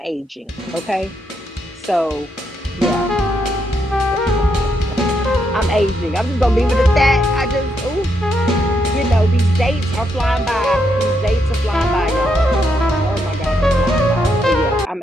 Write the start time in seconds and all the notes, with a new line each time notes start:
0.49 kick, ride
0.58 snare
0.67 snare
0.76 hi-hat pedal, ride
0.92 ride
1.03 kick, ride
1.30 cross-stick, hi-hat pedal, ride
1.46 ride
1.57 kick, ride
1.84 hi-hat pedal, ride
2.11 kick, ride
2.37 cross-stick, hi-hat pedal, ride
2.54 ride
2.64 F1, kick, ride
2.81 F4, snare, ride
2.92 hi-hat pedal
3.09 G#4
3.18 G#1 G4, kick, ride
3.45 cross-stick, hi-hat pedal, ride
3.73 C2, kick, ride
3.91 G4
4.00 hi-hat pedal, ride
4.16 A#4, muted upright bass stroke, ride
4.27 G#1 G#4, kick, snare, ride
4.43 kick
4.53 E1, cross-stick, hi-hat pedal, ride
4.80 C2, kick, ride
4.97 G#4, snare, ride
5.08 hi-hat pedal
5.24 C5, ride
5.34 F2 A#4, kick, ride
5.61 E2, cross-stick, hi-hat pedal, ride
5.78 ride
5.88 F2, kick, ride
6.15 hi-hat pedal, ride
6.42 C2 F4, kick, ride
6.59 G#4, ride
6.69 C5, cross-stick, hi-hat pedal, ride
6.86 G#4, kick, ride
6.96 A#1
7.23 G#1, hi-hat pedal, ride
7.40 ride
7.50 C#2, kick, ride
7.77 cross-stick, hi-hat pedal, ride
8.04 F2, kick, ride
8.22 G#4
8.31 A#4, hi-hat pedal, ride
8.48 G#4, snare, ride
8.58 C#2
8.85 cross-stick, hi-hat pedal, ride
8.94 snare
9.01 snare, ride
9.11 F2, kick, ride
9.39 hi-hat pedal, ride
9.55 ride
9.66 C2, kick
9.82 ride
9.93 cross-stick, hi-hat pedal
10.09 muted upright bass stroke, ride
10.20 C2 E5, kick, ride
10.37 G4, ride
10.46 C#2 A#4, hi-hat pedal, ride
10.64 C#5, ride
10.74 G1 C5, kick
11.00 cross-stick, hi-hat pedal, ride
11.27 C#2, kick, ride
11.54 hi-hat pedal, ride
11.73 E4
11.81 G#1 F4, kick, ride
11.99 G#4
12.08 C5, cross-stick, hi-hat pedal, ride
12.25 B1 D#5
12.35 C2 E5, kick, ride
12.45 C5
12.51 G4, snare
12.62 D#4, hi-hat pedal, ride
12.80 E4
12.89 G1 D#4, kick, ride
13.17 cross-stick, hi-hat pedal, ride
13.33 ride
13.43 F1 D#5, kick, ride
13.62 C#5
13.71 C5, hi-hat pedal, ride
13.87 G#1 D#5, snare, ride
13.98 A#1 C#5, kick, ride
14.16 F4
14.24 G2 G#4, cross-stick, hi-hat pedal, ride
14.41 C5, ride
14.52 C2 A#4, kick, ride
14.71 G#4
14.79 G4, hi-hat pedal, ride